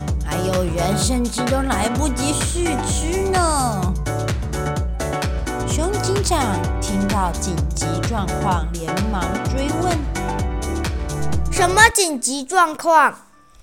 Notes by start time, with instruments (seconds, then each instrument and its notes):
Already playing: analog synth bass D2
0.08 kick, closed hi-hat, shaker
0.21 closed hi-hat
0.31 analog synth bass A1, grand piano D3 D4 F#4 A4 C#5 F#5, closed hi-hat, open hi-hat, shaker
0.44 closed hi-hat, shaker
0.54 kick, snare, clap, closed hi-hat, shaker
0.67 analog synth bass D2, kick, closed hi-hat
0.78 grand piano D3 D4 F#4 A4 C#5 F#5, snare, closed hi-hat, open hi-hat, shaker
0.91 grand piano D3 D4 F#4 A4 C#5 F#5, shaker
1.01 kick, closed hi-hat, shaker
1.25 closed hi-hat, open hi-hat, shaker
1.38 grand piano D3 D4 F#4 A4 C#5 F#5, shaker
1.48 kick, snare, clap, closed hi-hat, shaker
1.72 analog synth bass D1, grand piano B2 D4 F#4 A4 C#5 F#5, closed hi-hat, open hi-hat, shaker
1.85 grand piano B2 D4 F#4 A4 B4 F#5, closed hi-hat, shaker
1.95 analog synth bass B1, kick, closed hi-hat, shaker
2.08 closed hi-hat
2.18 analog synth bass A1, grand piano B2 D4 F#4 A4 B4 F#5, closed hi-hat, open hi-hat, shaker
2.32 shaker
2.42 kick, snare, clap, closed hi-hat, shaker
2.55 analog synth bass G1, closed hi-hat
2.65 grand piano G3 D4 F#4 G4 B4 F#5, closed hi-hat, open hi-hat, shaker
2.78 grand piano G3 D4 F#4 G4 B4 A5, snare, shaker
2.89 grand piano G3 D4 F#4 G4 B4 F#5, kick, closed hi-hat, shaker
3.12 analog synth bass D1, closed hi-hat, open hi-hat, shaker
3.25 shaker
3.35 kick, snare, clap, closed hi-hat, shaker
3.49 snare
3.59 analog synth bass D2, closed hi-hat, open hi-hat, shaker
3.72 closed hi-hat, shaker
3.83 kick, closed hi-hat, shaker
3.95 closed hi-hat
4.06 analog synth bass A1, grand piano D3 D4 F#4 A4 C#5 F#5, closed hi-hat, open hi-hat, shaker
4.19 closed hi-hat, shaker
4.29 kick, snare, clap, closed hi-hat, shaker
4.42 analog synth bass D2, kick, closed hi-hat
4.53 grand piano D3 D4 F#4 A4 C#5 F#5, snare, closed hi-hat, open hi-hat, shaker
4.66 grand piano D3 D4 F#4 A4 C#5 F#5, closed hi-hat, shaker
4.76 kick, closed hi-hat, shaker
5.00 analog synth bass D2, grand piano D3 D4 F#4 A4 C#5 E5, snare, closed hi-hat, open hi-hat, shaker
5.13 grand piano D3 D4 F#4 A4 C#5 F#5, closed hi-hat, shaker
5.23 kick, clap, closed hi-hat, shaker
5.36 analog synth bass D1, snare
5.47 grand piano B2 D4 F#4 A4 B4 F#5, closed hi-hat, open hi-hat, shaker
5.60 analog synth bass A1, closed hi-hat, shaker
5.70 analog synth bass B1, kick, closed hi-hat, shaker
5.83 closed hi-hat
5.93 analog synth bass A1, grand piano B2 D4 F#4 A4 B4 F#5, closed hi-hat, open hi-hat, shaker
6.07 shaker
6.17 kick, snare, clap, closed hi-hat, shaker
6.30 analog synth bass G1, closed hi-hat
6.40 grand piano G3 D4 F#4 G4 B4 F#5, ambient pad E4, closed hi-hat, open hi-hat, shaker
6.53 grand piano G3 D4 F#4 G4 B4 A5, snare, shaker
6.64 grand piano G3 D4 F#4 G4 B4 F#5, kick, closed hi-hat, shaker
6.87 analog synth bass D1, closed hi-hat, open hi-hat, shaker
7.00 shaker
7.10 kick, snare, clap, closed hi-hat, shaker
7.24 snare
7.34 analog synth bass D2, closed hi-hat, open hi-hat, shaker
7.47 closed hi-hat, shaker
7.57 kick, closed hi-hat, shaker
7.71 closed hi-hat
7.81 analog synth bass A1, grand piano D3 D4 F#4 A4 C#5 F#5, closed hi-hat, open hi-hat, shaker
7.94 closed hi-hat, shaker
8.04 ambient pad D5, kick, snare, clap, closed hi-hat, shaker
8.17 analog synth bass D2, kick, closed hi-hat
8.27 grand piano D3 D4 F#4 A4 C#5 F#5, ambient pad A4 F#5, snare, closed hi-hat, open hi-hat, shaker
8.41 grand piano D3 D4 F#4 A4 C#5 F#5, shaker
8.51 kick, closed hi-hat, shaker
8.74 closed hi-hat, open hi-hat, shaker
8.88 grand piano D3 D4 F#4 A4 C#5 F#5, shaker
8.98 kick, snare, clap, closed hi-hat, shaker
9.21 analog synth bass D1, grand piano B2 D4 F#4 A4 C#5 F#5, closed hi-hat, open hi-hat, shaker
9.35 grand piano B2 D4 F#4 A4 B4 F#5, closed hi-hat, shaker
9.45 analog synth bass B1, kick, closed hi-hat, shaker
9.58 closed hi-hat
9.68 analog synth bass A1, grand piano B2 D4 F#4 A4 B4 F#5, closed hi-hat, open hi-hat, shaker
9.82 shaker
9.91 kick, snare, clap, closed hi-hat, shaker
10.04 analog synth bass G1, closed hi-hat
10.15 grand piano G3 D4 F#4 G4 B4 F#5, closed hi-hat, open hi-hat, shaker
10.28 grand piano G3 D4 F#4 G4 B4 A5, snare, shaker
10.39 grand piano G3 D4 F#4 G4 B4 F#5, kick, closed hi-hat, shaker
10.62 analog synth bass D1, closed hi-hat, open hi-hat, shaker
10.75 shaker
10.85 kick, snare, clap, closed hi-hat, shaker
10.98 snare
11.09 analog synth bass D2, closed hi-hat, open hi-hat, shaker
11.22 closed hi-hat, shaker
11.32 kick, closed hi-hat, shaker
11.46 closed hi-hat
11.56 analog synth bass A1, grand piano D3 D4 F#4 A4 C#5 F#5, closed hi-hat, open hi-hat, shaker
11.69 closed hi-hat, shaker
11.79 kick, snare, clap, closed hi-hat, shaker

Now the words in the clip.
还有人甚至都来不及试吃呢。熊警长听到紧急状况，连忙追问：“什么紧急状况？”